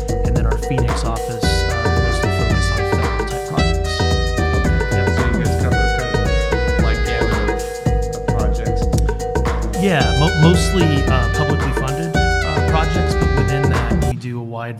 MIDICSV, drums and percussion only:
0, 0, Header, 1, 2, 480
1, 0, Start_track
1, 0, Tempo, 535714
1, 1282, Time_signature, 4, 2, 24, 8
1, 12649, End_track
2, 0, Start_track
2, 0, Title_t, "Drums"
2, 75, Note_on_c, 9, 82, 101
2, 84, Note_on_c, 9, 61, 74
2, 165, Note_off_c, 9, 82, 0
2, 173, Note_off_c, 9, 61, 0
2, 221, Note_on_c, 9, 36, 96
2, 227, Note_on_c, 9, 82, 62
2, 311, Note_off_c, 9, 36, 0
2, 316, Note_off_c, 9, 82, 0
2, 320, Note_on_c, 9, 61, 58
2, 320, Note_on_c, 9, 64, 81
2, 321, Note_on_c, 9, 82, 77
2, 322, Note_on_c, 9, 36, 127
2, 410, Note_off_c, 9, 61, 0
2, 410, Note_off_c, 9, 64, 0
2, 411, Note_off_c, 9, 36, 0
2, 411, Note_off_c, 9, 82, 0
2, 458, Note_on_c, 9, 82, 47
2, 462, Note_on_c, 9, 37, 97
2, 548, Note_off_c, 9, 82, 0
2, 552, Note_off_c, 9, 37, 0
2, 555, Note_on_c, 9, 60, 51
2, 561, Note_on_c, 9, 82, 95
2, 645, Note_off_c, 9, 60, 0
2, 650, Note_off_c, 9, 82, 0
2, 699, Note_on_c, 9, 37, 100
2, 700, Note_on_c, 9, 82, 70
2, 702, Note_on_c, 9, 61, 71
2, 789, Note_off_c, 9, 37, 0
2, 790, Note_off_c, 9, 82, 0
2, 791, Note_off_c, 9, 61, 0
2, 797, Note_on_c, 9, 60, 82
2, 801, Note_on_c, 9, 36, 91
2, 802, Note_on_c, 9, 39, 90
2, 806, Note_on_c, 9, 82, 75
2, 887, Note_off_c, 9, 60, 0
2, 890, Note_off_c, 9, 36, 0
2, 891, Note_off_c, 9, 39, 0
2, 896, Note_off_c, 9, 82, 0
2, 938, Note_on_c, 9, 82, 52
2, 941, Note_on_c, 9, 61, 84
2, 1028, Note_off_c, 9, 82, 0
2, 1031, Note_off_c, 9, 61, 0
2, 1040, Note_on_c, 9, 46, 85
2, 1040, Note_on_c, 9, 82, 102
2, 1130, Note_off_c, 9, 46, 0
2, 1130, Note_off_c, 9, 82, 0
2, 1174, Note_on_c, 9, 82, 54
2, 1263, Note_off_c, 9, 82, 0
2, 1277, Note_on_c, 9, 64, 76
2, 1277, Note_on_c, 9, 82, 83
2, 1281, Note_on_c, 9, 36, 116
2, 1367, Note_off_c, 9, 64, 0
2, 1367, Note_off_c, 9, 82, 0
2, 1370, Note_off_c, 9, 36, 0
2, 1425, Note_on_c, 9, 82, 55
2, 1515, Note_off_c, 9, 82, 0
2, 1522, Note_on_c, 9, 82, 92
2, 1611, Note_off_c, 9, 82, 0
2, 1658, Note_on_c, 9, 37, 88
2, 1662, Note_on_c, 9, 82, 59
2, 1748, Note_off_c, 9, 37, 0
2, 1751, Note_off_c, 9, 82, 0
2, 1757, Note_on_c, 9, 60, 66
2, 1757, Note_on_c, 9, 64, 63
2, 1760, Note_on_c, 9, 82, 86
2, 1762, Note_on_c, 9, 36, 102
2, 1846, Note_off_c, 9, 60, 0
2, 1846, Note_off_c, 9, 64, 0
2, 1850, Note_off_c, 9, 82, 0
2, 1852, Note_off_c, 9, 36, 0
2, 1898, Note_on_c, 9, 82, 57
2, 1988, Note_off_c, 9, 82, 0
2, 1994, Note_on_c, 9, 82, 102
2, 2002, Note_on_c, 9, 37, 105
2, 2005, Note_on_c, 9, 61, 73
2, 2083, Note_off_c, 9, 82, 0
2, 2091, Note_off_c, 9, 37, 0
2, 2094, Note_off_c, 9, 61, 0
2, 2141, Note_on_c, 9, 36, 98
2, 2144, Note_on_c, 9, 82, 62
2, 2230, Note_off_c, 9, 36, 0
2, 2234, Note_off_c, 9, 82, 0
2, 2240, Note_on_c, 9, 82, 78
2, 2241, Note_on_c, 9, 36, 122
2, 2244, Note_on_c, 9, 61, 60
2, 2244, Note_on_c, 9, 64, 83
2, 2329, Note_off_c, 9, 82, 0
2, 2331, Note_off_c, 9, 36, 0
2, 2333, Note_off_c, 9, 61, 0
2, 2333, Note_off_c, 9, 64, 0
2, 2378, Note_on_c, 9, 82, 49
2, 2467, Note_off_c, 9, 82, 0
2, 2479, Note_on_c, 9, 82, 93
2, 2480, Note_on_c, 9, 60, 48
2, 2568, Note_off_c, 9, 82, 0
2, 2569, Note_off_c, 9, 60, 0
2, 2619, Note_on_c, 9, 37, 103
2, 2620, Note_on_c, 9, 82, 68
2, 2626, Note_on_c, 9, 61, 72
2, 2708, Note_off_c, 9, 37, 0
2, 2710, Note_off_c, 9, 82, 0
2, 2716, Note_off_c, 9, 61, 0
2, 2720, Note_on_c, 9, 39, 90
2, 2720, Note_on_c, 9, 60, 83
2, 2721, Note_on_c, 9, 36, 89
2, 2724, Note_on_c, 9, 82, 80
2, 2809, Note_off_c, 9, 39, 0
2, 2810, Note_off_c, 9, 36, 0
2, 2810, Note_off_c, 9, 60, 0
2, 2814, Note_off_c, 9, 82, 0
2, 2858, Note_on_c, 9, 82, 55
2, 2862, Note_on_c, 9, 37, 100
2, 2864, Note_on_c, 9, 61, 82
2, 2948, Note_off_c, 9, 82, 0
2, 2952, Note_off_c, 9, 37, 0
2, 2953, Note_off_c, 9, 61, 0
2, 2962, Note_on_c, 9, 46, 84
2, 2962, Note_on_c, 9, 82, 101
2, 3051, Note_off_c, 9, 46, 0
2, 3051, Note_off_c, 9, 82, 0
2, 3098, Note_on_c, 9, 82, 54
2, 3188, Note_off_c, 9, 82, 0
2, 3201, Note_on_c, 9, 64, 77
2, 3202, Note_on_c, 9, 82, 85
2, 3203, Note_on_c, 9, 36, 114
2, 3291, Note_off_c, 9, 64, 0
2, 3292, Note_off_c, 9, 82, 0
2, 3293, Note_off_c, 9, 36, 0
2, 3349, Note_on_c, 9, 82, 58
2, 3438, Note_off_c, 9, 82, 0
2, 3446, Note_on_c, 9, 82, 92
2, 3535, Note_off_c, 9, 82, 0
2, 3580, Note_on_c, 9, 37, 82
2, 3583, Note_on_c, 9, 82, 59
2, 3669, Note_off_c, 9, 37, 0
2, 3672, Note_off_c, 9, 82, 0
2, 3679, Note_on_c, 9, 60, 62
2, 3679, Note_on_c, 9, 64, 62
2, 3684, Note_on_c, 9, 36, 104
2, 3684, Note_on_c, 9, 82, 86
2, 3768, Note_off_c, 9, 60, 0
2, 3768, Note_off_c, 9, 64, 0
2, 3773, Note_off_c, 9, 36, 0
2, 3773, Note_off_c, 9, 82, 0
2, 3822, Note_on_c, 9, 82, 55
2, 3912, Note_off_c, 9, 82, 0
2, 3916, Note_on_c, 9, 82, 99
2, 3927, Note_on_c, 9, 61, 72
2, 4006, Note_off_c, 9, 82, 0
2, 4017, Note_off_c, 9, 61, 0
2, 4062, Note_on_c, 9, 36, 98
2, 4067, Note_on_c, 9, 82, 66
2, 4152, Note_off_c, 9, 36, 0
2, 4157, Note_off_c, 9, 82, 0
2, 4161, Note_on_c, 9, 82, 77
2, 4162, Note_on_c, 9, 36, 127
2, 4164, Note_on_c, 9, 61, 58
2, 4164, Note_on_c, 9, 64, 81
2, 4251, Note_off_c, 9, 82, 0
2, 4252, Note_off_c, 9, 36, 0
2, 4254, Note_off_c, 9, 61, 0
2, 4254, Note_off_c, 9, 64, 0
2, 4301, Note_on_c, 9, 82, 48
2, 4305, Note_on_c, 9, 37, 91
2, 4391, Note_off_c, 9, 82, 0
2, 4394, Note_off_c, 9, 37, 0
2, 4399, Note_on_c, 9, 60, 50
2, 4405, Note_on_c, 9, 82, 93
2, 4489, Note_off_c, 9, 60, 0
2, 4495, Note_off_c, 9, 82, 0
2, 4542, Note_on_c, 9, 37, 100
2, 4543, Note_on_c, 9, 82, 67
2, 4545, Note_on_c, 9, 61, 70
2, 4632, Note_off_c, 9, 37, 0
2, 4633, Note_off_c, 9, 82, 0
2, 4635, Note_off_c, 9, 61, 0
2, 4641, Note_on_c, 9, 60, 80
2, 4642, Note_on_c, 9, 36, 89
2, 4644, Note_on_c, 9, 39, 90
2, 4649, Note_on_c, 9, 82, 78
2, 4730, Note_off_c, 9, 60, 0
2, 4732, Note_off_c, 9, 36, 0
2, 4733, Note_off_c, 9, 39, 0
2, 4738, Note_off_c, 9, 82, 0
2, 4781, Note_on_c, 9, 82, 51
2, 4783, Note_on_c, 9, 45, 91
2, 4783, Note_on_c, 9, 61, 81
2, 4871, Note_off_c, 9, 82, 0
2, 4872, Note_off_c, 9, 45, 0
2, 4873, Note_off_c, 9, 61, 0
2, 4884, Note_on_c, 9, 46, 83
2, 4884, Note_on_c, 9, 82, 105
2, 4973, Note_off_c, 9, 46, 0
2, 4973, Note_off_c, 9, 82, 0
2, 5019, Note_on_c, 9, 82, 54
2, 5109, Note_off_c, 9, 82, 0
2, 5119, Note_on_c, 9, 64, 76
2, 5123, Note_on_c, 9, 36, 112
2, 5124, Note_on_c, 9, 82, 86
2, 5209, Note_off_c, 9, 64, 0
2, 5213, Note_off_c, 9, 36, 0
2, 5213, Note_off_c, 9, 82, 0
2, 5270, Note_on_c, 9, 82, 56
2, 5360, Note_off_c, 9, 82, 0
2, 5366, Note_on_c, 9, 82, 90
2, 5456, Note_off_c, 9, 82, 0
2, 5503, Note_on_c, 9, 37, 85
2, 5506, Note_on_c, 9, 82, 59
2, 5592, Note_off_c, 9, 37, 0
2, 5595, Note_off_c, 9, 82, 0
2, 5598, Note_on_c, 9, 60, 61
2, 5598, Note_on_c, 9, 64, 64
2, 5604, Note_on_c, 9, 36, 103
2, 5605, Note_on_c, 9, 82, 84
2, 5687, Note_off_c, 9, 60, 0
2, 5687, Note_off_c, 9, 64, 0
2, 5694, Note_off_c, 9, 36, 0
2, 5694, Note_off_c, 9, 82, 0
2, 5743, Note_on_c, 9, 82, 55
2, 5832, Note_off_c, 9, 82, 0
2, 5836, Note_on_c, 9, 82, 98
2, 5844, Note_on_c, 9, 37, 106
2, 5847, Note_on_c, 9, 61, 75
2, 5926, Note_off_c, 9, 82, 0
2, 5934, Note_off_c, 9, 37, 0
2, 5937, Note_off_c, 9, 61, 0
2, 5982, Note_on_c, 9, 36, 92
2, 5987, Note_on_c, 9, 82, 65
2, 6071, Note_off_c, 9, 36, 0
2, 6077, Note_off_c, 9, 82, 0
2, 6082, Note_on_c, 9, 36, 125
2, 6082, Note_on_c, 9, 82, 79
2, 6084, Note_on_c, 9, 61, 60
2, 6084, Note_on_c, 9, 64, 81
2, 6172, Note_off_c, 9, 36, 0
2, 6172, Note_off_c, 9, 82, 0
2, 6174, Note_off_c, 9, 61, 0
2, 6174, Note_off_c, 9, 64, 0
2, 6221, Note_on_c, 9, 82, 48
2, 6311, Note_off_c, 9, 82, 0
2, 6319, Note_on_c, 9, 60, 50
2, 6323, Note_on_c, 9, 82, 94
2, 6408, Note_off_c, 9, 60, 0
2, 6413, Note_off_c, 9, 82, 0
2, 6462, Note_on_c, 9, 37, 99
2, 6464, Note_on_c, 9, 82, 64
2, 6465, Note_on_c, 9, 61, 72
2, 6552, Note_off_c, 9, 37, 0
2, 6553, Note_off_c, 9, 82, 0
2, 6555, Note_off_c, 9, 61, 0
2, 6559, Note_on_c, 9, 60, 81
2, 6563, Note_on_c, 9, 36, 90
2, 6564, Note_on_c, 9, 39, 88
2, 6569, Note_on_c, 9, 82, 76
2, 6649, Note_off_c, 9, 60, 0
2, 6652, Note_off_c, 9, 36, 0
2, 6654, Note_off_c, 9, 39, 0
2, 6659, Note_off_c, 9, 82, 0
2, 6701, Note_on_c, 9, 82, 55
2, 6704, Note_on_c, 9, 61, 82
2, 6705, Note_on_c, 9, 37, 101
2, 6791, Note_off_c, 9, 82, 0
2, 6794, Note_off_c, 9, 61, 0
2, 6795, Note_off_c, 9, 37, 0
2, 6805, Note_on_c, 9, 46, 83
2, 6805, Note_on_c, 9, 82, 105
2, 6895, Note_off_c, 9, 46, 0
2, 6895, Note_off_c, 9, 82, 0
2, 6940, Note_on_c, 9, 82, 55
2, 7030, Note_off_c, 9, 82, 0
2, 7040, Note_on_c, 9, 64, 76
2, 7043, Note_on_c, 9, 36, 108
2, 7044, Note_on_c, 9, 82, 79
2, 7130, Note_off_c, 9, 64, 0
2, 7133, Note_off_c, 9, 36, 0
2, 7133, Note_off_c, 9, 82, 0
2, 7189, Note_on_c, 9, 82, 54
2, 7278, Note_off_c, 9, 82, 0
2, 7284, Note_on_c, 9, 82, 90
2, 7374, Note_off_c, 9, 82, 0
2, 7421, Note_on_c, 9, 37, 85
2, 7424, Note_on_c, 9, 82, 60
2, 7510, Note_off_c, 9, 37, 0
2, 7514, Note_off_c, 9, 82, 0
2, 7518, Note_on_c, 9, 60, 61
2, 7518, Note_on_c, 9, 64, 64
2, 7523, Note_on_c, 9, 36, 103
2, 7523, Note_on_c, 9, 82, 87
2, 7607, Note_off_c, 9, 60, 0
2, 7607, Note_off_c, 9, 64, 0
2, 7613, Note_off_c, 9, 36, 0
2, 7613, Note_off_c, 9, 82, 0
2, 7660, Note_on_c, 9, 82, 53
2, 7750, Note_off_c, 9, 82, 0
2, 7755, Note_on_c, 9, 82, 97
2, 7766, Note_on_c, 9, 61, 71
2, 7844, Note_off_c, 9, 82, 0
2, 7856, Note_off_c, 9, 61, 0
2, 7901, Note_on_c, 9, 36, 95
2, 7905, Note_on_c, 9, 82, 63
2, 7991, Note_off_c, 9, 36, 0
2, 7995, Note_off_c, 9, 82, 0
2, 8000, Note_on_c, 9, 82, 79
2, 8002, Note_on_c, 9, 36, 127
2, 8005, Note_on_c, 9, 61, 58
2, 8005, Note_on_c, 9, 64, 82
2, 8090, Note_off_c, 9, 82, 0
2, 8091, Note_off_c, 9, 36, 0
2, 8094, Note_off_c, 9, 61, 0
2, 8094, Note_off_c, 9, 64, 0
2, 8138, Note_on_c, 9, 82, 49
2, 8142, Note_on_c, 9, 37, 96
2, 8228, Note_off_c, 9, 82, 0
2, 8231, Note_off_c, 9, 37, 0
2, 8239, Note_on_c, 9, 60, 50
2, 8242, Note_on_c, 9, 82, 95
2, 8329, Note_off_c, 9, 60, 0
2, 8331, Note_off_c, 9, 82, 0
2, 8381, Note_on_c, 9, 37, 100
2, 8382, Note_on_c, 9, 82, 67
2, 8383, Note_on_c, 9, 61, 71
2, 8470, Note_off_c, 9, 37, 0
2, 8472, Note_off_c, 9, 82, 0
2, 8473, Note_off_c, 9, 61, 0
2, 8479, Note_on_c, 9, 60, 81
2, 8481, Note_on_c, 9, 39, 88
2, 8482, Note_on_c, 9, 36, 88
2, 8486, Note_on_c, 9, 82, 76
2, 8569, Note_off_c, 9, 60, 0
2, 8571, Note_off_c, 9, 36, 0
2, 8571, Note_off_c, 9, 39, 0
2, 8576, Note_off_c, 9, 82, 0
2, 8619, Note_on_c, 9, 82, 54
2, 8624, Note_on_c, 9, 61, 78
2, 8709, Note_off_c, 9, 82, 0
2, 8713, Note_off_c, 9, 61, 0
2, 8722, Note_on_c, 9, 46, 84
2, 8722, Note_on_c, 9, 82, 105
2, 8812, Note_off_c, 9, 46, 0
2, 8812, Note_off_c, 9, 82, 0
2, 8857, Note_on_c, 9, 82, 53
2, 8947, Note_off_c, 9, 82, 0
2, 8960, Note_on_c, 9, 64, 72
2, 8962, Note_on_c, 9, 82, 83
2, 8963, Note_on_c, 9, 36, 107
2, 9050, Note_off_c, 9, 64, 0
2, 9052, Note_off_c, 9, 82, 0
2, 9053, Note_off_c, 9, 36, 0
2, 9108, Note_on_c, 9, 82, 56
2, 9198, Note_off_c, 9, 82, 0
2, 9203, Note_on_c, 9, 82, 92
2, 9293, Note_off_c, 9, 82, 0
2, 9341, Note_on_c, 9, 37, 86
2, 9344, Note_on_c, 9, 82, 59
2, 9431, Note_off_c, 9, 37, 0
2, 9434, Note_off_c, 9, 82, 0
2, 9440, Note_on_c, 9, 60, 64
2, 9440, Note_on_c, 9, 64, 64
2, 9443, Note_on_c, 9, 82, 91
2, 9444, Note_on_c, 9, 36, 104
2, 9530, Note_off_c, 9, 60, 0
2, 9530, Note_off_c, 9, 64, 0
2, 9532, Note_off_c, 9, 82, 0
2, 9533, Note_off_c, 9, 36, 0
2, 9582, Note_on_c, 9, 82, 56
2, 9671, Note_off_c, 9, 82, 0
2, 9675, Note_on_c, 9, 82, 99
2, 9683, Note_on_c, 9, 37, 105
2, 9688, Note_on_c, 9, 61, 72
2, 9765, Note_off_c, 9, 82, 0
2, 9773, Note_off_c, 9, 37, 0
2, 9777, Note_off_c, 9, 61, 0
2, 9822, Note_on_c, 9, 36, 98
2, 9826, Note_on_c, 9, 82, 62
2, 9912, Note_off_c, 9, 36, 0
2, 9916, Note_off_c, 9, 82, 0
2, 9922, Note_on_c, 9, 36, 127
2, 9922, Note_on_c, 9, 82, 77
2, 9925, Note_on_c, 9, 61, 57
2, 9925, Note_on_c, 9, 64, 86
2, 10011, Note_off_c, 9, 82, 0
2, 10012, Note_off_c, 9, 36, 0
2, 10015, Note_off_c, 9, 61, 0
2, 10015, Note_off_c, 9, 64, 0
2, 10060, Note_on_c, 9, 82, 48
2, 10150, Note_off_c, 9, 82, 0
2, 10162, Note_on_c, 9, 60, 51
2, 10162, Note_on_c, 9, 82, 92
2, 10251, Note_off_c, 9, 60, 0
2, 10251, Note_off_c, 9, 82, 0
2, 10301, Note_on_c, 9, 37, 97
2, 10302, Note_on_c, 9, 82, 67
2, 10307, Note_on_c, 9, 61, 70
2, 10390, Note_off_c, 9, 37, 0
2, 10392, Note_off_c, 9, 82, 0
2, 10396, Note_off_c, 9, 61, 0
2, 10401, Note_on_c, 9, 60, 79
2, 10402, Note_on_c, 9, 36, 91
2, 10403, Note_on_c, 9, 39, 92
2, 10408, Note_on_c, 9, 82, 76
2, 10491, Note_off_c, 9, 60, 0
2, 10492, Note_off_c, 9, 36, 0
2, 10493, Note_off_c, 9, 39, 0
2, 10497, Note_off_c, 9, 82, 0
2, 10539, Note_on_c, 9, 82, 51
2, 10543, Note_on_c, 9, 37, 103
2, 10545, Note_on_c, 9, 61, 80
2, 10629, Note_off_c, 9, 82, 0
2, 10633, Note_off_c, 9, 37, 0
2, 10635, Note_off_c, 9, 61, 0
2, 10642, Note_on_c, 9, 46, 82
2, 10642, Note_on_c, 9, 82, 105
2, 10732, Note_off_c, 9, 46, 0
2, 10732, Note_off_c, 9, 82, 0
2, 10776, Note_on_c, 9, 82, 52
2, 10866, Note_off_c, 9, 82, 0
2, 10879, Note_on_c, 9, 64, 74
2, 10880, Note_on_c, 9, 82, 86
2, 10882, Note_on_c, 9, 36, 110
2, 10969, Note_off_c, 9, 64, 0
2, 10969, Note_off_c, 9, 82, 0
2, 10972, Note_off_c, 9, 36, 0
2, 11026, Note_on_c, 9, 82, 55
2, 11116, Note_off_c, 9, 82, 0
2, 11123, Note_on_c, 9, 82, 86
2, 11212, Note_off_c, 9, 82, 0
2, 11259, Note_on_c, 9, 37, 89
2, 11262, Note_on_c, 9, 82, 58
2, 11349, Note_off_c, 9, 37, 0
2, 11352, Note_off_c, 9, 82, 0
2, 11360, Note_on_c, 9, 60, 62
2, 11360, Note_on_c, 9, 64, 63
2, 11362, Note_on_c, 9, 82, 90
2, 11363, Note_on_c, 9, 36, 103
2, 11450, Note_off_c, 9, 60, 0
2, 11450, Note_off_c, 9, 64, 0
2, 11451, Note_off_c, 9, 82, 0
2, 11453, Note_off_c, 9, 36, 0
2, 11500, Note_on_c, 9, 82, 52
2, 11590, Note_off_c, 9, 82, 0
2, 11594, Note_on_c, 9, 82, 96
2, 11607, Note_on_c, 9, 61, 74
2, 11684, Note_off_c, 9, 82, 0
2, 11697, Note_off_c, 9, 61, 0
2, 11741, Note_on_c, 9, 36, 95
2, 11746, Note_on_c, 9, 82, 62
2, 11831, Note_off_c, 9, 36, 0
2, 11836, Note_off_c, 9, 82, 0
2, 11840, Note_on_c, 9, 82, 79
2, 11842, Note_on_c, 9, 36, 126
2, 11844, Note_on_c, 9, 61, 58
2, 11844, Note_on_c, 9, 64, 80
2, 11930, Note_off_c, 9, 82, 0
2, 11931, Note_off_c, 9, 36, 0
2, 11934, Note_off_c, 9, 61, 0
2, 11934, Note_off_c, 9, 64, 0
2, 11979, Note_on_c, 9, 82, 49
2, 11983, Note_on_c, 9, 37, 100
2, 12069, Note_off_c, 9, 82, 0
2, 12072, Note_off_c, 9, 37, 0
2, 12078, Note_on_c, 9, 60, 52
2, 12080, Note_on_c, 9, 82, 90
2, 12167, Note_off_c, 9, 60, 0
2, 12170, Note_off_c, 9, 82, 0
2, 12218, Note_on_c, 9, 37, 100
2, 12219, Note_on_c, 9, 82, 69
2, 12223, Note_on_c, 9, 61, 68
2, 12307, Note_off_c, 9, 37, 0
2, 12309, Note_off_c, 9, 82, 0
2, 12313, Note_off_c, 9, 61, 0
2, 12320, Note_on_c, 9, 39, 96
2, 12320, Note_on_c, 9, 60, 81
2, 12321, Note_on_c, 9, 36, 93
2, 12324, Note_on_c, 9, 82, 78
2, 12409, Note_off_c, 9, 39, 0
2, 12409, Note_off_c, 9, 60, 0
2, 12411, Note_off_c, 9, 36, 0
2, 12414, Note_off_c, 9, 82, 0
2, 12457, Note_on_c, 9, 82, 54
2, 12459, Note_on_c, 9, 45, 95
2, 12461, Note_on_c, 9, 61, 79
2, 12547, Note_off_c, 9, 82, 0
2, 12548, Note_off_c, 9, 45, 0
2, 12551, Note_off_c, 9, 61, 0
2, 12561, Note_on_c, 9, 46, 85
2, 12561, Note_on_c, 9, 82, 102
2, 12649, Note_off_c, 9, 46, 0
2, 12649, Note_off_c, 9, 82, 0
2, 12649, End_track
0, 0, End_of_file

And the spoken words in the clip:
and then our Phoenix office uh, is mostly focused on federal type projects. okay. Yep. So you guys cover kind of a wide gamut of, of projects. Yeah, mo- mostly uh, publicly funded uh, projects, but within that, we do a wide